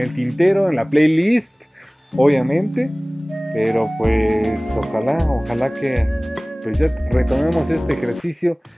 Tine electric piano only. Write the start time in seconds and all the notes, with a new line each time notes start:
Already playing: D#3 G#3 C#4
2.13 D#3 F#3 C#4
4.03 G#3 A#3 C#4
4.08 F4
4.41 G#3 A#3 C#4
4.46 F4
4.66 G#3 A#3 C#4
4.71 F4
7.11 F#3 A#3 C#4
7.16 F4
7.49 F#3 A#3 C#4
7.54 F4
7.74 F#3 A#3 C#4
7.79 D#4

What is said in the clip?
el tintero, en la playlist, obviamente. Pero pues ojalá, ojalá que pues ya retomemos este ejercicio.